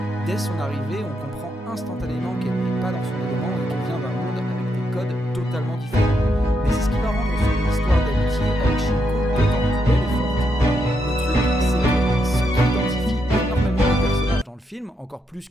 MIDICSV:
0, 0, Header, 1, 13, 480
1, 0, Start_track
1, 0, Tempo, 491803
1, 31, Time_signature, 4, 2, 24, 8
1, 14070, End_track
2, 0, Start_track
2, 0, Title_t, "Violin section"
2, 0, Program_c, 0, 48
2, 5307, Note_on_c, 0, 83, 54
2, 5458, Note_off_c, 0, 83, 0
2, 5480, Note_on_c, 0, 80, 50
2, 5636, Note_off_c, 0, 80, 0
2, 5636, Note_on_c, 0, 79, 52
2, 5790, Note_off_c, 0, 79, 0
2, 5791, Note_on_c, 0, 80, 83
2, 6712, Note_off_c, 0, 80, 0
2, 6748, Note_on_c, 0, 85, 103
2, 7690, Note_off_c, 0, 85, 0
2, 7702, Note_on_c, 0, 83, 78
2, 8170, Note_off_c, 0, 83, 0
2, 8182, Note_on_c, 0, 83, 88
2, 8343, Note_off_c, 0, 83, 0
2, 8348, Note_on_c, 0, 82, 81
2, 8500, Note_on_c, 0, 83, 88
2, 8510, Note_off_c, 0, 82, 0
2, 8659, Note_on_c, 0, 80, 93
2, 8666, Note_off_c, 0, 83, 0
2, 9140, Note_on_c, 0, 87, 106
2, 9145, Note_off_c, 0, 80, 0
2, 9306, Note_off_c, 0, 87, 0
2, 9313, Note_on_c, 0, 83, 94
2, 9467, Note_on_c, 0, 82, 93
2, 9472, Note_off_c, 0, 83, 0
2, 9629, Note_off_c, 0, 82, 0
2, 9632, Note_on_c, 0, 83, 103
2, 10573, Note_off_c, 0, 83, 0
2, 10590, Note_on_c, 0, 88, 119
2, 11551, Note_off_c, 0, 88, 0
2, 11553, Note_on_c, 0, 86, 102
2, 12011, Note_off_c, 0, 86, 0
2, 12023, Note_on_c, 0, 86, 118
2, 12181, Note_on_c, 0, 85, 110
2, 12184, Note_off_c, 0, 86, 0
2, 12346, Note_off_c, 0, 85, 0
2, 12347, Note_on_c, 0, 86, 118
2, 12501, Note_on_c, 0, 83, 105
2, 12509, Note_off_c, 0, 86, 0
2, 12986, Note_off_c, 0, 83, 0
2, 13476, Note_on_c, 0, 86, 125
2, 13920, Note_off_c, 0, 86, 0
2, 13948, Note_on_c, 0, 91, 117
2, 14070, Note_off_c, 0, 91, 0
2, 14070, End_track
3, 0, Start_track
3, 0, Title_t, "Felt piano"
3, 0, Program_c, 1, 0
3, 0, Control_c, 1, 64, 127
3, 0, Note_on_c, 1, 85, 26
3, 1009, Note_on_c, 1, 75, 36
3, 1712, Note_off_c, 1, 75, 0
3, 1726, Note_on_c, 1, 75, 44
3, 1971, Control_c, 1, 64, 0
3, 1973, Note_off_c, 1, 85, 0
3, 2123, Control_c, 1, 64, 127
3, 3120, Note_off_c, 1, 75, 0
3, 3617, Note_on_c, 1, 78, 41
3, 5025, Note_off_c, 1, 78, 0
3, 5809, Control_c, 1, 64, 0
3, 5955, Control_c, 1, 64, 127
3, 6272, Note_on_c, 1, 80, 57
3, 7672, Note_off_c, 1, 80, 0
3, 7715, Note_on_c, 1, 94, 53
3, 9114, Note_off_c, 1, 94, 0
3, 9650, Control_c, 1, 64, 0
3, 9797, Control_c, 1, 64, 127
3, 9886, Note_on_c, 1, 83, 62
3, 11279, Note_off_c, 1, 83, 0
3, 12985, Note_on_c, 1, 76, 87
3, 13459, Note_on_c, 1, 71, 67
3, 13461, Note_on_c, 1, 59, 58
3, 13491, Control_c, 1, 64, 0
3, 13670, Control_c, 1, 64, 127
3, 14070, Note_off_c, 1, 59, 0
3, 14070, Note_off_c, 1, 71, 0
3, 14070, Note_off_c, 1, 76, 0
3, 14070, End_track
4, 0, Start_track
4, 0, Title_t, "Violin section"
4, 0, Program_c, 2, 48
4, 0, Note_on_c, 2, 71, 35
4, 0, Note_on_c, 2, 80, 33
4, 1915, Note_off_c, 2, 71, 0
4, 1915, Note_off_c, 2, 80, 0
4, 1954, Note_on_c, 2, 71, 52
4, 1955, Note_on_c, 2, 78, 51
4, 5559, Note_off_c, 2, 71, 0
4, 5559, Note_off_c, 2, 78, 0
4, 5793, Note_on_c, 2, 71, 93
4, 5796, Note_on_c, 2, 63, 87
4, 6015, Note_off_c, 2, 71, 0
4, 6017, Note_off_c, 2, 63, 0
4, 6032, Note_on_c, 2, 80, 43
4, 6038, Note_on_c, 2, 71, 47
4, 6110, Note_off_c, 2, 80, 0
4, 6116, Note_off_c, 2, 71, 0
4, 6287, Note_on_c, 2, 68, 49
4, 6288, Note_on_c, 2, 75, 49
4, 6365, Note_off_c, 2, 68, 0
4, 6366, Note_off_c, 2, 75, 0
4, 6518, Note_on_c, 2, 63, 77
4, 6520, Note_on_c, 2, 71, 68
4, 6738, Note_off_c, 2, 63, 0
4, 6739, Note_off_c, 2, 71, 0
4, 6752, Note_on_c, 2, 71, 57
4, 6755, Note_on_c, 2, 80, 48
4, 6831, Note_off_c, 2, 71, 0
4, 6833, Note_off_c, 2, 80, 0
4, 7235, Note_on_c, 2, 71, 63
4, 7236, Note_on_c, 2, 63, 62
4, 7457, Note_off_c, 2, 63, 0
4, 7457, Note_off_c, 2, 71, 0
4, 7469, Note_on_c, 2, 80, 57
4, 7471, Note_on_c, 2, 71, 58
4, 7547, Note_off_c, 2, 80, 0
4, 7549, Note_off_c, 2, 71, 0
4, 7708, Note_on_c, 2, 63, 71
4, 7713, Note_on_c, 2, 71, 77
4, 7933, Note_off_c, 2, 63, 0
4, 7935, Note_off_c, 2, 71, 0
4, 7949, Note_on_c, 2, 71, 52
4, 7951, Note_on_c, 2, 80, 52
4, 8027, Note_off_c, 2, 71, 0
4, 8029, Note_off_c, 2, 80, 0
4, 8191, Note_on_c, 2, 75, 60
4, 8192, Note_on_c, 2, 68, 58
4, 8269, Note_off_c, 2, 75, 0
4, 8270, Note_off_c, 2, 68, 0
4, 8430, Note_on_c, 2, 63, 82
4, 8430, Note_on_c, 2, 71, 71
4, 8654, Note_off_c, 2, 63, 0
4, 8654, Note_off_c, 2, 71, 0
4, 8672, Note_on_c, 2, 71, 62
4, 8677, Note_on_c, 2, 80, 56
4, 8750, Note_off_c, 2, 71, 0
4, 8755, Note_off_c, 2, 80, 0
4, 9156, Note_on_c, 2, 71, 74
4, 9157, Note_on_c, 2, 63, 69
4, 9377, Note_off_c, 2, 71, 0
4, 9378, Note_off_c, 2, 63, 0
4, 9393, Note_on_c, 2, 71, 65
4, 9396, Note_on_c, 2, 80, 67
4, 9471, Note_off_c, 2, 71, 0
4, 9474, Note_off_c, 2, 80, 0
4, 9624, Note_on_c, 2, 71, 76
4, 9628, Note_on_c, 2, 62, 80
4, 9851, Note_off_c, 2, 71, 0
4, 9853, Note_off_c, 2, 62, 0
4, 9873, Note_on_c, 2, 71, 56
4, 9877, Note_on_c, 2, 78, 53
4, 9951, Note_off_c, 2, 71, 0
4, 9955, Note_off_c, 2, 78, 0
4, 10111, Note_on_c, 2, 66, 59
4, 10113, Note_on_c, 2, 74, 61
4, 10189, Note_off_c, 2, 66, 0
4, 10191, Note_off_c, 2, 74, 0
4, 10352, Note_on_c, 2, 62, 85
4, 10356, Note_on_c, 2, 71, 93
4, 10575, Note_off_c, 2, 62, 0
4, 10577, Note_off_c, 2, 71, 0
4, 10593, Note_on_c, 2, 78, 71
4, 10595, Note_on_c, 2, 71, 61
4, 10671, Note_off_c, 2, 78, 0
4, 10673, Note_off_c, 2, 71, 0
4, 11074, Note_on_c, 2, 71, 88
4, 11076, Note_on_c, 2, 62, 82
4, 11296, Note_off_c, 2, 71, 0
4, 11297, Note_off_c, 2, 62, 0
4, 11312, Note_on_c, 2, 78, 75
4, 11316, Note_on_c, 2, 71, 75
4, 11390, Note_off_c, 2, 78, 0
4, 11394, Note_off_c, 2, 71, 0
4, 11551, Note_on_c, 2, 62, 96
4, 11552, Note_on_c, 2, 71, 88
4, 11774, Note_off_c, 2, 62, 0
4, 11775, Note_off_c, 2, 71, 0
4, 11797, Note_on_c, 2, 78, 67
4, 11799, Note_on_c, 2, 71, 70
4, 11875, Note_off_c, 2, 78, 0
4, 11877, Note_off_c, 2, 71, 0
4, 12033, Note_on_c, 2, 66, 67
4, 12033, Note_on_c, 2, 74, 70
4, 12111, Note_off_c, 2, 66, 0
4, 12111, Note_off_c, 2, 74, 0
4, 12270, Note_on_c, 2, 62, 97
4, 12271, Note_on_c, 2, 71, 91
4, 12494, Note_off_c, 2, 62, 0
4, 12495, Note_off_c, 2, 71, 0
4, 12516, Note_on_c, 2, 71, 80
4, 12516, Note_on_c, 2, 78, 78
4, 12594, Note_off_c, 2, 71, 0
4, 12594, Note_off_c, 2, 78, 0
4, 12991, Note_on_c, 2, 62, 102
4, 12991, Note_on_c, 2, 71, 90
4, 13214, Note_off_c, 2, 71, 0
4, 13215, Note_off_c, 2, 62, 0
4, 13232, Note_on_c, 2, 78, 79
4, 13236, Note_on_c, 2, 71, 77
4, 13311, Note_off_c, 2, 78, 0
4, 13314, Note_off_c, 2, 71, 0
4, 13464, Note_on_c, 2, 62, 110
4, 13467, Note_on_c, 2, 71, 98
4, 13691, Note_off_c, 2, 62, 0
4, 13692, Note_off_c, 2, 71, 0
4, 13710, Note_on_c, 2, 79, 68
4, 13714, Note_on_c, 2, 71, 71
4, 13788, Note_off_c, 2, 79, 0
4, 13792, Note_off_c, 2, 71, 0
4, 13953, Note_on_c, 2, 74, 77
4, 13955, Note_on_c, 2, 67, 85
4, 14031, Note_off_c, 2, 74, 0
4, 14033, Note_off_c, 2, 67, 0
4, 14070, End_track
5, 0, Start_track
5, 0, Title_t, "French horn section"
5, 0, Program_c, 3, 60
5, 5783, Note_on_c, 3, 71, 90
5, 5786, Note_on_c, 3, 59, 81
5, 9588, Note_off_c, 3, 71, 0
5, 9590, Note_off_c, 3, 59, 0
5, 9628, Note_on_c, 3, 59, 73
5, 9634, Note_on_c, 3, 71, 74
5, 13298, Note_off_c, 3, 59, 0
5, 13298, Note_off_c, 3, 71, 0
5, 13464, Note_on_c, 3, 59, 97
5, 13465, Note_on_c, 3, 71, 93
5, 13634, Note_off_c, 3, 59, 0
5, 13635, Note_off_c, 3, 71, 0
5, 14070, End_track
6, 0, Start_track
6, 0, Title_t, "Analog synth pad"
6, 0, Program_c, 4, 89
6, 0, Note_on_c, 4, 56, 51
6, 0, Note_on_c, 4, 59, 50
6, 0, Note_on_c, 4, 71, 47
6, 0, Note_on_c, 4, 75, 51
6, 1915, Note_off_c, 4, 71, 0
6, 1919, Note_off_c, 4, 59, 0
6, 1919, Note_off_c, 4, 75, 0
6, 1920, Note_off_c, 4, 56, 0
6, 1940, Note_on_c, 4, 54, 58
6, 1941, Note_on_c, 4, 71, 55
6, 1944, Note_on_c, 4, 78, 53
6, 1948, Note_on_c, 4, 59, 57
6, 5747, Note_off_c, 4, 71, 0
6, 5751, Note_off_c, 4, 59, 0
6, 5786, Note_off_c, 4, 54, 0
6, 5787, Note_on_c, 4, 75, 95
6, 5788, Note_off_c, 4, 78, 0
6, 5789, Note_on_c, 4, 56, 92
6, 5794, Note_on_c, 4, 71, 91
6, 5798, Note_on_c, 4, 59, 97
6, 9590, Note_off_c, 4, 75, 0
6, 9591, Note_off_c, 4, 56, 0
6, 9594, Note_off_c, 4, 71, 0
6, 9596, Note_off_c, 4, 59, 0
6, 9632, Note_on_c, 4, 54, 80
6, 9634, Note_on_c, 4, 59, 78
6, 9634, Note_on_c, 4, 71, 78
6, 9637, Note_on_c, 4, 74, 72
6, 13434, Note_off_c, 4, 59, 0
6, 13434, Note_off_c, 4, 71, 0
6, 13457, Note_off_c, 4, 74, 0
6, 13465, Note_on_c, 4, 47, 82
6, 13465, Note_on_c, 4, 55, 79
6, 13469, Note_on_c, 4, 74, 81
6, 13470, Note_on_c, 4, 67, 88
6, 13472, Note_off_c, 4, 54, 0
6, 14070, Note_off_c, 4, 47, 0
6, 14070, Note_off_c, 4, 55, 0
6, 14070, Note_off_c, 4, 67, 0
6, 14070, Note_off_c, 4, 74, 0
6, 14070, End_track
7, 0, Start_track
7, 0, Title_t, "Viola section"
7, 0, Program_c, 5, 48
7, 0, Note_on_c, 5, 59, 33
7, 0, Note_on_c, 5, 63, 30
7, 1915, Note_off_c, 5, 59, 0
7, 1915, Note_off_c, 5, 63, 0
7, 1953, Note_on_c, 5, 50, 51
7, 1955, Note_on_c, 5, 59, 49
7, 5559, Note_off_c, 5, 59, 0
7, 5597, Note_off_c, 5, 50, 0
7, 5791, Note_on_c, 5, 59, 88
7, 5792, Note_on_c, 5, 63, 84
7, 6014, Note_off_c, 5, 59, 0
7, 6015, Note_off_c, 5, 63, 0
7, 6029, Note_on_c, 5, 59, 46
7, 6033, Note_on_c, 5, 63, 46
7, 6108, Note_off_c, 5, 59, 0
7, 6111, Note_off_c, 5, 63, 0
7, 6269, Note_on_c, 5, 59, 48
7, 6270, Note_on_c, 5, 63, 55
7, 6347, Note_off_c, 5, 59, 0
7, 6348, Note_off_c, 5, 63, 0
7, 6506, Note_on_c, 5, 59, 69
7, 6511, Note_on_c, 5, 63, 72
7, 6732, Note_off_c, 5, 59, 0
7, 6734, Note_off_c, 5, 63, 0
7, 6746, Note_on_c, 5, 63, 52
7, 6747, Note_on_c, 5, 59, 52
7, 6824, Note_off_c, 5, 63, 0
7, 6826, Note_off_c, 5, 59, 0
7, 7225, Note_on_c, 5, 59, 75
7, 7225, Note_on_c, 5, 63, 74
7, 7451, Note_off_c, 5, 59, 0
7, 7451, Note_off_c, 5, 63, 0
7, 7472, Note_on_c, 5, 63, 57
7, 7473, Note_on_c, 5, 59, 61
7, 7550, Note_off_c, 5, 63, 0
7, 7551, Note_off_c, 5, 59, 0
7, 7709, Note_on_c, 5, 59, 69
7, 7709, Note_on_c, 5, 63, 77
7, 7933, Note_off_c, 5, 59, 0
7, 7933, Note_off_c, 5, 63, 0
7, 7951, Note_on_c, 5, 59, 48
7, 7955, Note_on_c, 5, 63, 46
7, 8029, Note_off_c, 5, 59, 0
7, 8034, Note_off_c, 5, 63, 0
7, 8191, Note_on_c, 5, 59, 61
7, 8195, Note_on_c, 5, 63, 60
7, 8269, Note_off_c, 5, 59, 0
7, 8273, Note_off_c, 5, 63, 0
7, 8433, Note_on_c, 5, 63, 76
7, 8435, Note_on_c, 5, 59, 80
7, 8655, Note_off_c, 5, 63, 0
7, 8656, Note_off_c, 5, 59, 0
7, 8667, Note_on_c, 5, 59, 52
7, 8667, Note_on_c, 5, 63, 57
7, 8745, Note_off_c, 5, 59, 0
7, 8745, Note_off_c, 5, 63, 0
7, 9150, Note_on_c, 5, 59, 89
7, 9152, Note_on_c, 5, 63, 86
7, 9374, Note_off_c, 5, 59, 0
7, 9375, Note_off_c, 5, 63, 0
7, 9398, Note_on_c, 5, 63, 66
7, 9399, Note_on_c, 5, 59, 67
7, 9476, Note_off_c, 5, 63, 0
7, 9477, Note_off_c, 5, 59, 0
7, 9630, Note_on_c, 5, 62, 75
7, 9634, Note_on_c, 5, 59, 80
7, 9854, Note_off_c, 5, 62, 0
7, 9856, Note_off_c, 5, 59, 0
7, 9876, Note_on_c, 5, 59, 53
7, 9878, Note_on_c, 5, 62, 51
7, 9954, Note_off_c, 5, 59, 0
7, 9956, Note_off_c, 5, 62, 0
7, 10119, Note_on_c, 5, 62, 68
7, 10121, Note_on_c, 5, 59, 71
7, 10197, Note_off_c, 5, 62, 0
7, 10199, Note_off_c, 5, 59, 0
7, 10355, Note_on_c, 5, 62, 91
7, 10357, Note_on_c, 5, 59, 88
7, 10576, Note_off_c, 5, 62, 0
7, 10577, Note_off_c, 5, 59, 0
7, 10593, Note_on_c, 5, 59, 62
7, 10593, Note_on_c, 5, 62, 70
7, 10671, Note_off_c, 5, 59, 0
7, 10671, Note_off_c, 5, 62, 0
7, 11075, Note_on_c, 5, 59, 99
7, 11076, Note_on_c, 5, 62, 92
7, 11297, Note_off_c, 5, 59, 0
7, 11297, Note_off_c, 5, 62, 0
7, 11315, Note_on_c, 5, 62, 80
7, 11317, Note_on_c, 5, 59, 73
7, 11393, Note_off_c, 5, 62, 0
7, 11395, Note_off_c, 5, 59, 0
7, 11549, Note_on_c, 5, 62, 101
7, 11551, Note_on_c, 5, 59, 94
7, 11773, Note_off_c, 5, 62, 0
7, 11774, Note_off_c, 5, 59, 0
7, 11794, Note_on_c, 5, 59, 58
7, 11795, Note_on_c, 5, 62, 62
7, 11872, Note_off_c, 5, 59, 0
7, 11873, Note_off_c, 5, 62, 0
7, 12035, Note_on_c, 5, 62, 65
7, 12040, Note_on_c, 5, 59, 76
7, 12114, Note_off_c, 5, 62, 0
7, 12118, Note_off_c, 5, 59, 0
7, 12276, Note_on_c, 5, 59, 96
7, 12278, Note_on_c, 5, 62, 101
7, 12497, Note_off_c, 5, 59, 0
7, 12498, Note_off_c, 5, 62, 0
7, 12516, Note_on_c, 5, 62, 76
7, 12517, Note_on_c, 5, 59, 80
7, 12594, Note_off_c, 5, 62, 0
7, 12595, Note_off_c, 5, 59, 0
7, 12998, Note_on_c, 5, 62, 95
7, 12999, Note_on_c, 5, 59, 106
7, 13218, Note_off_c, 5, 62, 0
7, 13219, Note_off_c, 5, 59, 0
7, 13236, Note_on_c, 5, 59, 90
7, 13238, Note_on_c, 5, 62, 85
7, 13314, Note_off_c, 5, 59, 0
7, 13316, Note_off_c, 5, 62, 0
7, 13477, Note_on_c, 5, 62, 93
7, 13478, Note_on_c, 5, 59, 96
7, 13698, Note_off_c, 5, 59, 0
7, 13698, Note_off_c, 5, 62, 0
7, 13714, Note_on_c, 5, 59, 68
7, 13716, Note_on_c, 5, 62, 67
7, 13792, Note_off_c, 5, 59, 0
7, 13794, Note_off_c, 5, 62, 0
7, 13956, Note_on_c, 5, 62, 73
7, 13957, Note_on_c, 5, 59, 86
7, 14034, Note_off_c, 5, 62, 0
7, 14035, Note_off_c, 5, 59, 0
7, 14070, End_track
8, 0, Start_track
8, 0, Title_t, "Trombone section"
8, 0, Program_c, 6, 61
8, 5792, Note_on_c, 6, 51, 83
8, 5794, Note_on_c, 6, 56, 87
8, 9593, Note_off_c, 6, 51, 0
8, 9628, Note_on_c, 6, 50, 83
8, 10553, Note_off_c, 6, 56, 0
8, 10587, Note_on_c, 6, 54, 75
8, 13305, Note_off_c, 6, 50, 0
8, 13305, Note_off_c, 6, 54, 0
8, 13471, Note_on_c, 6, 50, 92
8, 13474, Note_on_c, 6, 55, 89
8, 13639, Note_off_c, 6, 50, 0
8, 13641, Note_off_c, 6, 55, 0
8, 14070, End_track
9, 0, Start_track
9, 0, Title_t, "Cello section"
9, 0, Program_c, 7, 48
9, 0, Note_on_c, 7, 44, 35
9, 1908, Note_off_c, 7, 44, 0
9, 1944, Note_on_c, 7, 47, 53
9, 5553, Note_off_c, 7, 47, 0
9, 5793, Note_on_c, 7, 44, 86
9, 6015, Note_off_c, 7, 44, 0
9, 6034, Note_on_c, 7, 44, 55
9, 6112, Note_off_c, 7, 44, 0
9, 6282, Note_on_c, 7, 44, 53
9, 6360, Note_off_c, 7, 44, 0
9, 6515, Note_on_c, 7, 44, 68
9, 6593, Note_off_c, 7, 44, 0
9, 6750, Note_on_c, 7, 44, 50
9, 6828, Note_off_c, 7, 44, 0
9, 7234, Note_on_c, 7, 44, 73
9, 7312, Note_off_c, 7, 44, 0
9, 7472, Note_on_c, 7, 44, 56
9, 7550, Note_off_c, 7, 44, 0
9, 7706, Note_on_c, 7, 44, 77
9, 7784, Note_off_c, 7, 44, 0
9, 7952, Note_on_c, 7, 44, 59
9, 8030, Note_off_c, 7, 44, 0
9, 8198, Note_on_c, 7, 44, 62
9, 8276, Note_off_c, 7, 44, 0
9, 8429, Note_on_c, 7, 44, 82
9, 8507, Note_off_c, 7, 44, 0
9, 8666, Note_on_c, 7, 44, 60
9, 8744, Note_off_c, 7, 44, 0
9, 9148, Note_on_c, 7, 44, 84
9, 9226, Note_off_c, 7, 44, 0
9, 9382, Note_on_c, 7, 44, 59
9, 9460, Note_off_c, 7, 44, 0
9, 9627, Note_on_c, 7, 47, 87
9, 9705, Note_off_c, 7, 47, 0
9, 9859, Note_on_c, 7, 47, 69
9, 9937, Note_off_c, 7, 47, 0
9, 10105, Note_on_c, 7, 47, 67
9, 10183, Note_off_c, 7, 47, 0
9, 10349, Note_on_c, 7, 47, 91
9, 10427, Note_off_c, 7, 47, 0
9, 10590, Note_on_c, 7, 47, 69
9, 10669, Note_off_c, 7, 47, 0
9, 11066, Note_on_c, 7, 47, 95
9, 11144, Note_off_c, 7, 47, 0
9, 11317, Note_on_c, 7, 47, 74
9, 11395, Note_off_c, 7, 47, 0
9, 11552, Note_on_c, 7, 47, 100
9, 11630, Note_off_c, 7, 47, 0
9, 11792, Note_on_c, 7, 47, 73
9, 11870, Note_off_c, 7, 47, 0
9, 12027, Note_on_c, 7, 47, 76
9, 12105, Note_off_c, 7, 47, 0
9, 12265, Note_on_c, 7, 47, 101
9, 12343, Note_off_c, 7, 47, 0
9, 12504, Note_on_c, 7, 47, 71
9, 12583, Note_off_c, 7, 47, 0
9, 12979, Note_on_c, 7, 47, 96
9, 13057, Note_off_c, 7, 47, 0
9, 13226, Note_on_c, 7, 47, 72
9, 13304, Note_off_c, 7, 47, 0
9, 13459, Note_on_c, 7, 43, 104
9, 13537, Note_off_c, 7, 43, 0
9, 13706, Note_on_c, 7, 43, 84
9, 13784, Note_off_c, 7, 43, 0
9, 13945, Note_on_c, 7, 43, 78
9, 14023, Note_off_c, 7, 43, 0
9, 14070, End_track
10, 0, Start_track
10, 0, Title_t, "Double bass section"
10, 0, Program_c, 8, 48
10, 5791, Note_on_c, 8, 32, 89
10, 6014, Note_off_c, 8, 32, 0
10, 6036, Note_on_c, 8, 32, 49
10, 6114, Note_off_c, 8, 32, 0
10, 6270, Note_on_c, 8, 32, 51
10, 6348, Note_off_c, 8, 32, 0
10, 6509, Note_on_c, 8, 32, 73
10, 6587, Note_off_c, 8, 32, 0
10, 6750, Note_on_c, 8, 32, 53
10, 6828, Note_off_c, 8, 32, 0
10, 7226, Note_on_c, 8, 32, 81
10, 7304, Note_off_c, 8, 32, 0
10, 7467, Note_on_c, 8, 32, 51
10, 7545, Note_off_c, 8, 32, 0
10, 7707, Note_on_c, 8, 32, 76
10, 7785, Note_off_c, 8, 32, 0
10, 7942, Note_on_c, 8, 32, 52
10, 8020, Note_off_c, 8, 32, 0
10, 8184, Note_on_c, 8, 32, 56
10, 8263, Note_off_c, 8, 32, 0
10, 8426, Note_on_c, 8, 32, 84
10, 8505, Note_off_c, 8, 32, 0
10, 8669, Note_on_c, 8, 32, 63
10, 8747, Note_off_c, 8, 32, 0
10, 9154, Note_on_c, 8, 32, 84
10, 9232, Note_off_c, 8, 32, 0
10, 9395, Note_on_c, 8, 32, 58
10, 9473, Note_off_c, 8, 32, 0
10, 9629, Note_on_c, 8, 35, 90
10, 9707, Note_off_c, 8, 35, 0
10, 9875, Note_on_c, 8, 35, 61
10, 9953, Note_off_c, 8, 35, 0
10, 10115, Note_on_c, 8, 35, 67
10, 10193, Note_off_c, 8, 35, 0
10, 10350, Note_on_c, 8, 35, 90
10, 10428, Note_off_c, 8, 35, 0
10, 10599, Note_on_c, 8, 35, 66
10, 10677, Note_off_c, 8, 35, 0
10, 11070, Note_on_c, 8, 35, 98
10, 11148, Note_off_c, 8, 35, 0
10, 11321, Note_on_c, 8, 35, 71
10, 11399, Note_off_c, 8, 35, 0
10, 11553, Note_on_c, 8, 35, 98
10, 11631, Note_off_c, 8, 35, 0
10, 11795, Note_on_c, 8, 35, 66
10, 11874, Note_off_c, 8, 35, 0
10, 12034, Note_on_c, 8, 35, 75
10, 12113, Note_off_c, 8, 35, 0
10, 12267, Note_on_c, 8, 35, 103
10, 12345, Note_off_c, 8, 35, 0
10, 12508, Note_on_c, 8, 35, 69
10, 12586, Note_off_c, 8, 35, 0
10, 12991, Note_on_c, 8, 35, 102
10, 13069, Note_off_c, 8, 35, 0
10, 13236, Note_on_c, 8, 35, 70
10, 13314, Note_off_c, 8, 35, 0
10, 13468, Note_on_c, 8, 31, 115
10, 13546, Note_off_c, 8, 31, 0
10, 13699, Note_on_c, 8, 31, 70
10, 13777, Note_off_c, 8, 31, 0
10, 13944, Note_on_c, 8, 31, 76
10, 14022, Note_off_c, 8, 31, 0
10, 14070, End_track
11, 0, Start_track
11, 0, Title_t, "Sub bass"
11, 0, Program_c, 10, 38
11, 5794, Note_on_c, 10, 32, 74
11, 9632, Note_on_c, 10, 35, 77
11, 9647, Note_off_c, 10, 32, 0
11, 13468, Note_on_c, 10, 31, 85
11, 13483, Note_off_c, 10, 35, 0
11, 14070, Note_off_c, 10, 31, 0
11, 14070, End_track
12, 0, Start_track
12, 0, Title_t, "Sub drop"
12, 0, Program_c, 11, 103
12, 5790, Note_on_c, 11, 60, 64
12, 7711, Note_off_c, 11, 60, 0
12, 14070, End_track
13, 0, Start_track
13, 0, Title_t, "Taiko and cinematic ensemble drums"
13, 1955, Note_on_c, 9, 41, 49
13, 2053, Note_off_c, 9, 41, 0
13, 5793, Note_on_c, 9, 41, 90
13, 5890, Note_off_c, 9, 41, 0
13, 6514, Note_on_c, 9, 41, 77
13, 6612, Note_off_c, 9, 41, 0
13, 7229, Note_on_c, 9, 41, 80
13, 7327, Note_off_c, 9, 41, 0
13, 7711, Note_on_c, 9, 41, 95
13, 7809, Note_off_c, 9, 41, 0
13, 8435, Note_on_c, 9, 41, 82
13, 8533, Note_off_c, 9, 41, 0
13, 9148, Note_on_c, 9, 41, 79
13, 9246, Note_off_c, 9, 41, 0
13, 9631, Note_on_c, 9, 41, 96
13, 9728, Note_off_c, 9, 41, 0
13, 10359, Note_on_c, 9, 41, 86
13, 10456, Note_off_c, 9, 41, 0
13, 11072, Note_on_c, 9, 41, 84
13, 11170, Note_off_c, 9, 41, 0
13, 11554, Note_on_c, 9, 41, 101
13, 11651, Note_off_c, 9, 41, 0
13, 12271, Note_on_c, 9, 41, 85
13, 12368, Note_off_c, 9, 41, 0
13, 12750, Note_on_c, 9, 48, 90
13, 12847, Note_off_c, 9, 48, 0
13, 12993, Note_on_c, 9, 48, 91
13, 13090, Note_off_c, 9, 48, 0
13, 13233, Note_on_c, 9, 43, 88
13, 13330, Note_off_c, 9, 43, 0
13, 13474, Note_on_c, 9, 41, 104
13, 13572, Note_off_c, 9, 41, 0
13, 14070, End_track
0, 0, End_of_file